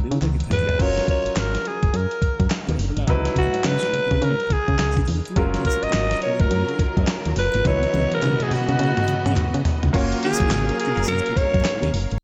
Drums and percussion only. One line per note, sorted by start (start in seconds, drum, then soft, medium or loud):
0.12 closed hi-hat medium
0.22 clap medium
0.22 closed hi-hat medium
0.22 high tom medium
0.40 closed hi-hat medium
0.51 mid tom medium
0.51 open hi-hat medium
0.69 closed hi-hat soft
0.69 floor tom medium
0.79 kick loud
0.79 closed hi-hat medium
0.79 crash loud
0.98 snare medium
0.98 closed hi-hat medium
1.08 kick medium
1.08 closed hi-hat medium
1.26 closed hi-hat soft
1.36 snare loud
1.36 clap medium
1.36 clap loud
1.36 closed hi-hat medium
1.55 snare medium
1.55 closed hi-hat medium
1.65 closed hi-hat medium
1.83 kick loud
1.83 closed hi-hat medium
1.94 closed hi-hat medium
2.11 closed hi-hat medium
2.22 kick medium
2.22 closed hi-hat medium
2.40 kick medium
2.40 closed hi-hat medium
2.50 snare loud
2.50 clap medium
2.50 closed hi-hat medium
2.69 closed hi-hat medium
2.79 open hi-hat medium
2.97 closed hi-hat medium
3.08 kick loud
3.08 closed hi-hat medium
3.25 snare medium
3.25 closed hi-hat soft
3.36 kick medium
3.36 closed hi-hat medium
3.54 closed hi-hat medium
3.64 snare loud
3.64 clap loud
3.64 clap medium
3.64 closed hi-hat medium
3.83 snare medium
3.83 closed hi-hat medium
3.94 closed hi-hat medium
4.11 kick loud
4.11 closed hi-hat medium
4.22 closed hi-hat medium
4.40 closed hi-hat soft
4.50 kick medium
4.50 closed hi-hat medium
4.68 kick loud
4.68 closed hi-hat medium
4.79 snare loud
4.79 clap medium
4.79 closed hi-hat medium
4.97 kick loud
4.97 closed hi-hat medium
5.07 open hi-hat medium
5.25 closed hi-hat medium
5.36 kick loud
5.36 closed hi-hat medium
5.54 snare medium
5.54 closed hi-hat medium
5.65 kick medium
5.65 closed hi-hat medium
5.83 closed hi-hat medium
5.93 snare loud
5.93 clap loud
5.93 clap medium
5.93 closed hi-hat medium
6.11 snare medium
6.11 closed hi-hat medium
6.22 closed hi-hat medium
6.40 kick loud
6.40 closed hi-hat medium
6.51 closed hi-hat medium
6.69 closed hi-hat soft
6.79 kick medium
6.79 closed hi-hat medium
6.97 kick loud
6.97 closed hi-hat medium
7.07 snare loud
7.07 clap medium
7.07 closed hi-hat medium
7.25 closed hi-hat medium
7.36 open hi-hat medium
7.54 closed hi-hat medium
7.65 kick loud
7.65 closed hi-hat medium
7.65 high tom medium
7.83 closed hi-hat soft
7.94 closed hi-hat medium
7.94 high tom medium
8.11 closed hi-hat medium
8.11 high tom medium
8.22 clap loud
8.22 closed hi-hat medium
8.22 mid tom medium
8.40 closed hi-hat medium
8.40 mid tom medium
8.51 open hi-hat medium
8.51 mid tom medium
8.69 closed hi-hat medium
8.69 mid tom medium
8.79 closed hi-hat medium
8.97 closed hi-hat soft
8.97 mid tom medium
9.08 closed hi-hat medium
9.26 closed hi-hat medium
9.26 mid tom medium
9.36 clap medium
9.36 closed hi-hat medium
9.36 floor tom loud
9.54 closed hi-hat medium
9.65 floor tom loud
9.65 open hi-hat medium
9.83 closed hi-hat medium
9.83 floor tom medium
9.94 kick loud
9.94 closed hi-hat medium
9.94 crash loud
9.94 tambourine medium
10.12 closed hi-hat soft
10.23 closed hi-hat medium
10.23 tambourine medium
10.40 kick medium
10.40 closed hi-hat medium
10.50 snare loud
10.50 clap loud
10.50 closed hi-hat medium
10.50 tambourine loud
10.69 closed hi-hat medium
10.80 closed hi-hat medium
10.97 closed hi-hat medium
11.08 closed hi-hat medium
11.08 tambourine medium
11.26 closed hi-hat medium
11.36 kick medium
11.36 closed hi-hat medium
11.36 tambourine medium
11.54 kick loud
11.54 closed hi-hat medium
11.65 snare loud
11.65 clap medium
11.65 closed hi-hat medium
11.65 tambourine loud
11.83 closed hi-hat medium
11.94 open hi-hat medium
11.94 tambourine medium
12.11 closed hi-hat medium